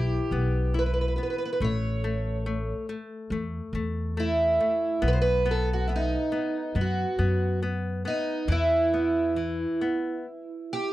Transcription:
0.00 0.16 B1 medium
0.00 1.57 E3 soft
0.00 0.31 E4 soft
0.00 0.78 G4 medium
0.31 1.16 B1 medium
0.31 0.74 B3 soft
0.74 1.17 E4 soft
0.79 0.85 B4 medium
0.86 0.92 B4 soft
0.94 0.99 B4 medium
1.01 1.07 B4 soft
1.08 1.14 B4 soft
1.16 1.60 B3 soft
1.16 1.22 B4 soft
1.23 1.29 B4 soft
1.30 1.36 B4 soft
1.38 1.44 B4 soft
1.45 1.51 B4 medium
1.53 1.58 B4 medium
1.60 2.71 A1 medium
1.60 2.03 A3 medium
1.64 2.86 C#5 medium
2.04 2.45 A3 soft
2.46 2.87 A3 soft
2.89 3.30 A3 soft
3.30 3.58 E2 medium
3.30 3.73 A3 soft
3.73 4.57 E2 medium
3.73 4.16 A3 soft
4.17 4.59 A3 soft
4.17 5.07 E4 medium
4.60 5.02 A3 soft
5.02 6.15 B1 medium
5.02 5.44 B3 medium
5.08 5.12 B4 medium
5.13 5.18 C5 medium
5.22 5.49 B4 medium
5.46 5.88 B3 medium
5.51 5.69 A4 medium
5.73 5.86 F#4 medium
5.87 6.31 B3 soft
5.87 5.92 E4 medium
5.96 6.81 D#4 medium
6.32 6.74 B3 soft
6.75 7.03 F#2 medium
6.75 7.17 B3 medium
6.81 7.60 F#4 medium
7.19 8.03 F#2 medium
7.19 7.60 B3 soft
7.63 8.04 B3 soft
8.05 8.47 B3 soft
8.05 8.51 D#4 medium
8.48 9.64 E2 medium
8.48 9.35 E3 medium
8.52 10.93 E4 medium
8.94 9.36 B3 medium
9.36 9.80 E3 soft
9.81 10.25 B3 soft
10.73 10.93 G4 medium

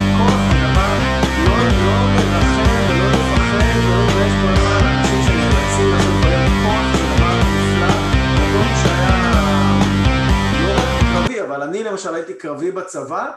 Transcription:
0.00 0.47 G1 medium
0.00 0.50 G2 medium
0.00 0.51 G3 loud
0.28 snare loud
0.28 open hi-hat soft
0.51 0.73 C2 loud
0.51 0.74 C3 loud
0.51 0.74 C4 loud
0.51 kick medium
0.75 0.97 G1 medium
0.75 0.98 G2 loud
0.75 0.98 G3 loud
0.75 kick loud
0.75 open hi-hat medium
0.98 1.43 C2 medium
0.98 1.45 C3 loud
0.98 1.46 C4 loud
1.23 snare loud
1.23 open hi-hat medium
1.45 1.68 A#1 medium
1.45 1.69 A#2 loud
1.45 1.69 A#3 loud
1.45 kick loud
1.59 snare soft
1.70 2.37 G1 loud
1.70 2.40 G2 medium
1.70 2.41 G3 loud
1.70 kick loud
1.70 open hi-hat medium
2.18 snare loud
2.18 open hi-hat medium
2.41 2.63 C2 medium
2.41 2.64 C3 medium
2.41 2.65 C4 loud
2.41 kick medium
2.65 2.87 G1 medium
2.65 2.88 G2 loud
2.65 2.88 G3 loud
2.65 kick loud
2.65 open hi-hat medium
2.87 3.32 C2 medium
2.87 3.36 C3 medium
2.87 3.36 C4 loud
3.13 snare loud
3.13 open hi-hat medium
3.36 3.58 A#1 medium
3.36 3.59 A#2 medium
3.36 3.60 A#3 loud
3.36 kick loud
3.60 4.05 A#1 medium
3.60 4.07 A#2 medium
3.60 4.07 A#3 loud
3.60 kick loud
3.60 open hi-hat medium
4.07 4.52 G1 medium
4.07 4.54 G2 loud
4.07 4.55 G3 loud
4.07 snare medium
4.07 open hi-hat soft
4.55 4.78 G1 medium
4.55 4.78 G2 medium
4.55 4.79 G3 loud
4.55 kick loud
4.55 crash loud
4.79 5.24 C2 medium
4.79 5.26 C3 medium
4.79 5.26 C4 loud
4.79 kick loud
5.04 snare loud
5.04 open hi-hat medium
5.26 5.49 A#1 medium
5.26 5.50 A#2 medium
5.26 5.50 A#3 loud
5.26 kick loud
5.40 snare soft
5.50 6.19 G1 loud
5.50 6.21 G2 medium
5.50 6.22 G3 medium
5.50 kick loud
5.50 open hi-hat medium
5.99 snare medium
5.99 open hi-hat medium
6.21 6.45 C2 loud
6.21 6.45 C3 medium
6.21 6.45 C4 loud
6.21 kick loud
6.46 6.69 G1 loud
6.46 6.69 G2 loud
6.46 6.70 G3 medium
6.46 kick loud
6.46 open hi-hat medium
6.70 7.14 C2 medium
6.70 7.16 C3 medium
6.70 7.17 C4 loud
6.94 snare loud
6.94 open hi-hat medium
7.17 7.40 A#1 medium
7.17 7.40 A#2 medium
7.17 7.41 A#3 loud
7.17 kick loud
7.30 snare soft
7.41 8.09 G1 medium
7.41 8.12 G2 medium
7.41 8.13 G3 loud
7.41 kick loud
7.41 open hi-hat medium
7.89 snare loud
7.89 open hi-hat medium
8.12 8.35 C2 loud
8.12 8.36 C3 medium
8.12 8.36 C4 medium
8.12 kick medium
8.36 8.59 G1 medium
8.36 8.59 G2 loud
8.36 8.60 G3 loud
8.36 kick loud
8.36 open hi-hat medium
8.60 9.05 C2 medium
8.60 9.07 C3 medium
8.60 9.08 C4 loud
8.85 snare loud
8.85 open hi-hat medium
9.08 9.31 A#1 loud
9.08 9.31 A#2 loud
9.08 9.32 A#3 loud
9.08 kick loud
9.22 snare soft
9.32 10.00 G1 medium
9.32 10.03 G2 loud
9.32 10.04 G3 loud
9.32 kick loud
9.32 open hi-hat medium
9.81 snare medium
9.81 open hi-hat soft
10.04 10.27 C2 medium
10.04 10.27 C3 medium
10.04 10.28 C4 loud
10.04 kick medium
10.28 10.51 G1 medium
10.28 10.51 G2 medium
10.28 10.52 G3 loud
10.28 kick loud
10.28 open hi-hat medium
10.52 10.97 C2 medium
10.52 10.99 C3 medium
10.52 11.00 C4 loud
10.78 snare loud
10.78 open hi-hat medium
11.00 11.23 A#1 medium
11.00 11.23 A#2 medium
11.00 11.24 A#3 loud
11.00 kick loud
11.14 snare soft
11.24 11.27 A#2 medium

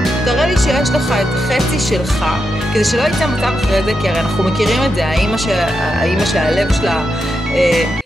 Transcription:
0.00 0.32 B2 medium
0.00 0.57 D#3 medium
0.00 0.30 B3 medium
0.00 2.08 B3 medium
0.00 1.08 D#4 medium
0.00 2.08 F#4 medium
0.00 2.08 D#5 medium
0.05 0.51 B1 medium
0.05 1.34 F#3 medium
0.05 0.31 D#5 medium
0.05 0.55 G#5 medium
0.05 snare medium
0.05 ride medium
0.31 1.07 B3 medium
0.31 0.82 C#5 medium
0.56 0.79 B1 medium
0.56 1.85 B2 medium
0.56 1.55 F#5 medium
0.56 kick medium
0.56 ride soft
0.83 1.05 B1 medium
0.83 2.10 D#3 medium
1.08 1.52 B1 medium
1.08 1.84 B3 medium
1.08 1.34 B4 medium
1.08 ride medium
1.33 2.10 D#4 medium
1.33 1.59 C#5 medium
1.59 2.04 B1 medium
1.59 2.11 F#3 medium
1.59 2.10 B4 medium
1.59 snare medium
1.59 ride medium
1.85 2.11 B3 medium
1.85 ride medium
2.09 2.33 G#1 medium
2.09 3.39 G#2 medium
2.09 5.14 G#3 medium
2.09 5.14 F#4 medium
2.09 5.13 B4 medium
2.09 2.62 D#5 medium
2.09 kick medium
2.09 crash medium
2.36 2.58 G#1 medium
2.36 3.64 D#3 medium
2.60 2.84 G#1 medium
2.60 3.38 B3 soft
2.60 3.12 G#5 medium
2.60 ride soft
2.86 3.09 D#2 medium
2.86 4.15 D#4 medium
3.12 3.57 G#1 medium
3.12 4.41 F#3 medium
3.12 3.39 F#5 medium
3.12 snare medium
3.12 ride medium
3.38 4.15 B3 soft
3.38 3.62 E5 medium
3.63 3.86 G#1 medium
3.63 4.92 G#2 medium
3.63 4.87 D#5 medium
3.63 kick medium
3.63 ride soft
3.89 4.11 G#1 medium
3.89 5.17 D#3 medium
4.15 4.59 G#1 medium
4.15 4.92 B3 medium
4.15 ride medium
4.41 5.17 D#4 medium
4.66 5.11 G#1 medium
4.66 5.17 F#3 medium
4.66 snare medium
4.66 ride soft
4.92 5.20 B3 medium
5.16 5.39 A1 medium
5.16 6.45 A2 medium
5.16 8.01 B3 medium
5.16 8.01 C#4 medium
5.16 8.01 A4 medium
5.16 5.69 E5 medium
5.16 kick medium
5.16 ride soft
5.43 5.65 A1 medium
5.43 6.18 A3 medium
5.67 5.91 A1 medium
5.67 6.43 C#4 medium
5.67 6.18 A5 medium
5.67 ride soft
5.93 6.16 E2 medium
5.93 7.46 E4 medium
6.18 6.64 A1 medium
6.18 6.94 A3 medium
6.18 6.44 G#5 medium
6.18 snare medium
6.18 ride soft
6.44 7.19 C#4 soft
6.44 6.68 F#5 medium
6.70 6.92 A1 medium
6.70 7.97 A2 medium
6.70 7.49 E5 medium
6.70 kick medium
6.70 ride soft
6.95 7.18 A1 medium
6.95 7.71 A3 medium
7.20 7.66 A1 medium
7.20 7.96 C#4 medium
7.20 ride soft
7.46 8.01 E4 soft
7.46 7.71 C#6 medium
7.72 8.01 A1 medium
7.72 8.01 A3 medium
7.72 7.97 B5 medium
7.72 snare medium
7.72 ride medium
7.97 8.01 C#4 soft
7.97 8.01 C#6 medium

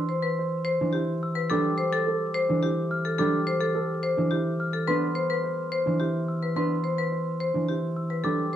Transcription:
0.00 0.80 E3 medium
0.09 0.28 C5 medium
0.22 0.42 B4 medium
0.39 0.57 C5 soft
0.65 0.84 C5 medium
0.81 1.53 E3 medium
0.81 0.99 D4 medium
0.93 1.13 E4 medium
0.93 1.12 G4 medium
1.23 1.41 E6 medium
1.35 1.55 B4 medium
1.50 3.18 G3 medium
1.50 1.69 D4 medium
1.50 1.69 A4 medium
1.50 1.69 D6 medium
1.78 1.97 C5 medium
1.93 2.11 A4 medium
2.07 2.25 A4 medium
2.34 2.53 C5 medium
2.49 4.17 E3 medium
2.49 2.67 D4 medium
2.63 2.81 E4 medium
2.63 2.81 G4 medium
2.91 3.09 F6 medium
3.05 3.17 A4 medium
3.18 7.10 G3 medium
3.18 3.37 D4 medium
3.18 3.37 A4 medium
3.18 3.38 D6 medium
3.47 3.65 C5 medium
3.61 3.79 A4 medium
3.75 3.93 A4 medium
4.03 4.22 C5 medium
4.17 4.90 E3 medium
4.17 4.36 D4 medium
4.31 4.50 E4 medium
4.31 4.49 G4 medium
4.60 4.78 F6 medium
4.73 4.92 A4 medium
4.88 6.55 B3 medium
4.88 5.06 D4 medium
4.88 5.06 B4 medium
4.88 5.06 C6 medium
5.15 5.34 C5 medium
5.30 5.48 B4 medium
5.44 5.62 C5 medium
5.72 5.90 C5 medium
5.86 7.54 E3 medium
5.86 6.04 D4 soft
6.00 6.18 E4 soft
6.00 6.18 G4 soft
6.28 6.46 E6 soft
6.43 6.55 B4 soft
6.56 8.26 B3 medium
6.56 6.74 D4 medium
6.56 6.74 B4 medium
6.56 6.74 C6 medium
6.84 7.02 C5 soft
6.98 7.16 B4 medium
7.12 7.30 C5 soft
7.40 7.58 C5 medium
7.54 8.27 E3 soft
7.54 7.72 D4 soft
7.68 7.86 E4 soft
7.68 7.86 G4 soft
7.96 8.14 E6 soft
8.10 8.28 B4 soft
8.24 8.55 G3 medium
8.24 8.42 D4 medium
8.24 8.42 A4 medium
8.24 8.42 D6 medium

